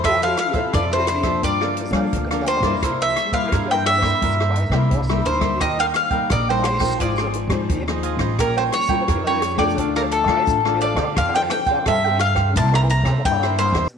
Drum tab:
HH |xxxxx-xxx-xxxxxx|x-xxxxx-x-x-x-xx|xxxxx-xxx-xxxxxx|x-xxxxx-x-x-x-xx|
SD |r-r-r-rr-r-r-r-r|r-r-r-rr-r-r-r-r|r-r-r-rr-r-r-r-r|r-r-r-rr-r-r-r-r|
BD |o--oo--oo--oo--o|o--oo--oo--oo--o|o--oo--oo--oo--o|o--oo--oo--oo--o|

HH |xxxxx-xxx-xxxxxx|
SD |r-r-r-rr-r-r-r-r|
BD |o--oo--oo--oo--o|